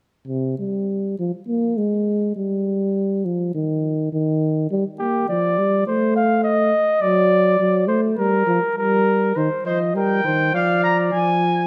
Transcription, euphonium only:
0, 0, Header, 1, 2, 480
1, 0, Start_track
1, 0, Tempo, 594648
1, 1907, Time_signature, 4, 2, 24, 8
1, 2385, Tempo, 580833
1, 6705, Tempo, 591716
1, 9531, End_track
2, 0, Start_track
2, 0, Title_t, "Euphonium"
2, 0, Program_c, 0, 58
2, 223, Note_on_c, 0, 48, 72
2, 452, Note_off_c, 0, 48, 0
2, 474, Note_on_c, 0, 55, 67
2, 945, Note_off_c, 0, 55, 0
2, 961, Note_on_c, 0, 53, 71
2, 1066, Note_off_c, 0, 53, 0
2, 1193, Note_on_c, 0, 58, 82
2, 1430, Note_on_c, 0, 56, 86
2, 1443, Note_off_c, 0, 58, 0
2, 1902, Note_off_c, 0, 56, 0
2, 1907, Note_on_c, 0, 55, 77
2, 2629, Note_on_c, 0, 53, 78
2, 2642, Note_off_c, 0, 55, 0
2, 2869, Note_off_c, 0, 53, 0
2, 2874, Note_on_c, 0, 51, 77
2, 3342, Note_off_c, 0, 51, 0
2, 3353, Note_on_c, 0, 51, 84
2, 3823, Note_off_c, 0, 51, 0
2, 3833, Note_on_c, 0, 55, 79
2, 3940, Note_off_c, 0, 55, 0
2, 4077, Note_on_c, 0, 58, 64
2, 4309, Note_off_c, 0, 58, 0
2, 4316, Note_on_c, 0, 53, 68
2, 4556, Note_on_c, 0, 55, 70
2, 4568, Note_off_c, 0, 53, 0
2, 4790, Note_off_c, 0, 55, 0
2, 4795, Note_on_c, 0, 57, 78
2, 5511, Note_off_c, 0, 57, 0
2, 5750, Note_on_c, 0, 54, 76
2, 6192, Note_off_c, 0, 54, 0
2, 6219, Note_on_c, 0, 54, 74
2, 6452, Note_on_c, 0, 57, 82
2, 6465, Note_off_c, 0, 54, 0
2, 6697, Note_off_c, 0, 57, 0
2, 6702, Note_on_c, 0, 55, 74
2, 6931, Note_off_c, 0, 55, 0
2, 6936, Note_on_c, 0, 53, 73
2, 7046, Note_off_c, 0, 53, 0
2, 7179, Note_on_c, 0, 55, 76
2, 7648, Note_off_c, 0, 55, 0
2, 7663, Note_on_c, 0, 51, 73
2, 7769, Note_off_c, 0, 51, 0
2, 7892, Note_on_c, 0, 53, 68
2, 8137, Note_on_c, 0, 55, 76
2, 8149, Note_off_c, 0, 53, 0
2, 8369, Note_off_c, 0, 55, 0
2, 8374, Note_on_c, 0, 51, 74
2, 8610, Note_off_c, 0, 51, 0
2, 8615, Note_on_c, 0, 53, 75
2, 9090, Note_off_c, 0, 53, 0
2, 9096, Note_on_c, 0, 53, 71
2, 9531, Note_off_c, 0, 53, 0
2, 9531, End_track
0, 0, End_of_file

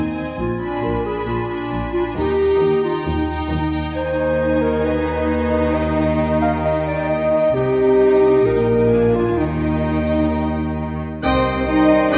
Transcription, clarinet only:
0, 0, Header, 1, 2, 480
1, 0, Start_track
1, 0, Key_signature, -3, "major"
1, 0, Tempo, 448430
1, 404, Time_signature, 4, 2, 24, 8
1, 7602, Tempo, 459418
1, 11922, Tempo, 443787
1, 12932, End_track
2, 0, Start_track
2, 0, Title_t, "Clarinet"
2, 0, Program_c, 0, 71
2, 0, Note_on_c, 0, 63, 39
2, 162, Note_off_c, 0, 63, 0
2, 403, Note_on_c, 0, 65, 53
2, 895, Note_on_c, 0, 70, 58
2, 911, Note_off_c, 0, 65, 0
2, 1123, Note_off_c, 0, 70, 0
2, 1130, Note_on_c, 0, 68, 52
2, 1364, Note_off_c, 0, 68, 0
2, 1369, Note_on_c, 0, 65, 51
2, 2067, Note_off_c, 0, 65, 0
2, 2073, Note_on_c, 0, 65, 47
2, 2183, Note_off_c, 0, 65, 0
2, 2318, Note_on_c, 0, 67, 59
2, 3021, Note_off_c, 0, 67, 0
2, 3038, Note_on_c, 0, 65, 53
2, 3272, Note_off_c, 0, 65, 0
2, 3279, Note_on_c, 0, 63, 50
2, 3980, Note_off_c, 0, 63, 0
2, 4235, Note_on_c, 0, 72, 63
2, 4941, Note_on_c, 0, 70, 61
2, 4957, Note_off_c, 0, 72, 0
2, 5190, Note_on_c, 0, 71, 66
2, 5206, Note_off_c, 0, 70, 0
2, 6148, Note_on_c, 0, 75, 73
2, 6165, Note_off_c, 0, 71, 0
2, 6863, Note_off_c, 0, 75, 0
2, 6870, Note_on_c, 0, 77, 69
2, 6980, Note_off_c, 0, 77, 0
2, 7117, Note_on_c, 0, 75, 69
2, 7226, Note_off_c, 0, 75, 0
2, 7357, Note_on_c, 0, 74, 65
2, 7584, Note_off_c, 0, 74, 0
2, 7590, Note_on_c, 0, 75, 75
2, 8066, Note_on_c, 0, 67, 70
2, 8081, Note_off_c, 0, 75, 0
2, 9018, Note_on_c, 0, 70, 64
2, 9034, Note_off_c, 0, 67, 0
2, 9742, Note_on_c, 0, 65, 58
2, 9758, Note_off_c, 0, 70, 0
2, 9980, Note_on_c, 0, 63, 54
2, 9996, Note_off_c, 0, 65, 0
2, 11437, Note_off_c, 0, 63, 0
2, 12875, Note_on_c, 0, 67, 51
2, 12932, Note_off_c, 0, 67, 0
2, 12932, End_track
0, 0, End_of_file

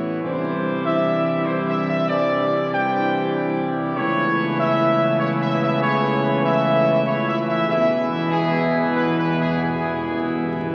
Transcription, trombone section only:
0, 0, Header, 1, 2, 480
1, 0, Start_track
1, 0, Key_signature, 3, "major"
1, 0, Tempo, 620476
1, 183, Time_signature, 3, 2, 24, 8
1, 5943, Tempo, 638298
1, 6903, Tempo, 660066
1, 8198, End_track
2, 0, Start_track
2, 0, Title_t, "Trombone section"
2, 0, Program_c, 0, 61
2, 0, Note_on_c, 0, 45, 77
2, 0, Note_on_c, 0, 52, 76
2, 151, Note_off_c, 0, 45, 0
2, 151, Note_off_c, 0, 52, 0
2, 181, Note_on_c, 0, 43, 77
2, 185, Note_on_c, 0, 52, 86
2, 628, Note_off_c, 0, 43, 0
2, 630, Note_off_c, 0, 52, 0
2, 668, Note_on_c, 0, 43, 79
2, 671, Note_on_c, 0, 52, 86
2, 1107, Note_off_c, 0, 43, 0
2, 1109, Note_off_c, 0, 52, 0
2, 1140, Note_on_c, 0, 43, 88
2, 1141, Note_on_c, 0, 52, 88
2, 1585, Note_off_c, 0, 43, 0
2, 1585, Note_off_c, 0, 52, 0
2, 1611, Note_on_c, 0, 43, 87
2, 1614, Note_on_c, 0, 52, 90
2, 2078, Note_off_c, 0, 43, 0
2, 2079, Note_off_c, 0, 52, 0
2, 2122, Note_on_c, 0, 43, 88
2, 2122, Note_on_c, 0, 52, 90
2, 2938, Note_off_c, 0, 43, 0
2, 2938, Note_off_c, 0, 52, 0
2, 3070, Note_on_c, 0, 49, 99
2, 3072, Note_on_c, 0, 52, 106
2, 5914, Note_off_c, 0, 49, 0
2, 5915, Note_off_c, 0, 52, 0
2, 5945, Note_on_c, 0, 52, 115
2, 5946, Note_on_c, 0, 47, 104
2, 8198, Note_off_c, 0, 47, 0
2, 8198, Note_off_c, 0, 52, 0
2, 8198, End_track
0, 0, End_of_file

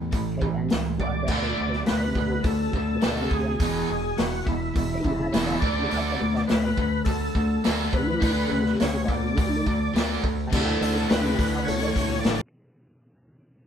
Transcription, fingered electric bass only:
0, 0, Header, 1, 2, 480
1, 0, Start_track
1, 0, Tempo, 576923
1, 1076, Time_signature, 4, 2, 24, 8
1, 10329, End_track
2, 0, Start_track
2, 0, Title_t, "Fingered electric bass"
2, 0, Program_c, 0, 33
2, 0, Note_on_c, 0, 40, 82
2, 99, Note_off_c, 0, 40, 0
2, 113, Note_on_c, 0, 33, 82
2, 338, Note_off_c, 0, 33, 0
2, 343, Note_on_c, 0, 33, 81
2, 578, Note_off_c, 0, 33, 0
2, 603, Note_on_c, 0, 37, 76
2, 1059, Note_off_c, 0, 37, 0
2, 1073, Note_on_c, 0, 38, 102
2, 1253, Note_off_c, 0, 38, 0
2, 1331, Note_on_c, 0, 38, 72
2, 1505, Note_off_c, 0, 38, 0
2, 1581, Note_on_c, 0, 38, 87
2, 1751, Note_off_c, 0, 38, 0
2, 1795, Note_on_c, 0, 38, 89
2, 1975, Note_off_c, 0, 38, 0
2, 2029, Note_on_c, 0, 38, 84
2, 2211, Note_off_c, 0, 38, 0
2, 2282, Note_on_c, 0, 38, 79
2, 2460, Note_off_c, 0, 38, 0
2, 2539, Note_on_c, 0, 38, 82
2, 2711, Note_off_c, 0, 38, 0
2, 2753, Note_on_c, 0, 38, 77
2, 2934, Note_off_c, 0, 38, 0
2, 3003, Note_on_c, 0, 28, 102
2, 3181, Note_off_c, 0, 28, 0
2, 3244, Note_on_c, 0, 28, 79
2, 3422, Note_off_c, 0, 28, 0
2, 3487, Note_on_c, 0, 28, 86
2, 3664, Note_off_c, 0, 28, 0
2, 3719, Note_on_c, 0, 28, 84
2, 3899, Note_off_c, 0, 28, 0
2, 3961, Note_on_c, 0, 28, 93
2, 4140, Note_off_c, 0, 28, 0
2, 4199, Note_on_c, 0, 28, 88
2, 4379, Note_off_c, 0, 28, 0
2, 4440, Note_on_c, 0, 28, 92
2, 4620, Note_off_c, 0, 28, 0
2, 4677, Note_on_c, 0, 38, 85
2, 4858, Note_off_c, 0, 38, 0
2, 4928, Note_on_c, 0, 38, 98
2, 5106, Note_off_c, 0, 38, 0
2, 5167, Note_on_c, 0, 38, 78
2, 5345, Note_off_c, 0, 38, 0
2, 5414, Note_on_c, 0, 38, 85
2, 5590, Note_off_c, 0, 38, 0
2, 5641, Note_on_c, 0, 38, 90
2, 5821, Note_off_c, 0, 38, 0
2, 5877, Note_on_c, 0, 38, 94
2, 6058, Note_off_c, 0, 38, 0
2, 6116, Note_on_c, 0, 38, 89
2, 6298, Note_off_c, 0, 38, 0
2, 6381, Note_on_c, 0, 38, 81
2, 6554, Note_off_c, 0, 38, 0
2, 6599, Note_on_c, 0, 38, 74
2, 6780, Note_off_c, 0, 38, 0
2, 6841, Note_on_c, 0, 38, 103
2, 7021, Note_off_c, 0, 38, 0
2, 7078, Note_on_c, 0, 38, 77
2, 7258, Note_off_c, 0, 38, 0
2, 7334, Note_on_c, 0, 38, 95
2, 7508, Note_off_c, 0, 38, 0
2, 7560, Note_on_c, 0, 38, 86
2, 7740, Note_off_c, 0, 38, 0
2, 7800, Note_on_c, 0, 38, 95
2, 7979, Note_off_c, 0, 38, 0
2, 8044, Note_on_c, 0, 38, 81
2, 8222, Note_off_c, 0, 38, 0
2, 8271, Note_on_c, 0, 38, 86
2, 8453, Note_off_c, 0, 38, 0
2, 8520, Note_on_c, 0, 38, 87
2, 8698, Note_off_c, 0, 38, 0
2, 8761, Note_on_c, 0, 38, 104
2, 8949, Note_off_c, 0, 38, 0
2, 8996, Note_on_c, 0, 38, 79
2, 9186, Note_off_c, 0, 38, 0
2, 9243, Note_on_c, 0, 38, 87
2, 9429, Note_off_c, 0, 38, 0
2, 9475, Note_on_c, 0, 38, 92
2, 9664, Note_off_c, 0, 38, 0
2, 9721, Note_on_c, 0, 38, 93
2, 9907, Note_off_c, 0, 38, 0
2, 9953, Note_on_c, 0, 38, 90
2, 10142, Note_off_c, 0, 38, 0
2, 10193, Note_on_c, 0, 33, 90
2, 10329, Note_off_c, 0, 33, 0
2, 10329, End_track
0, 0, End_of_file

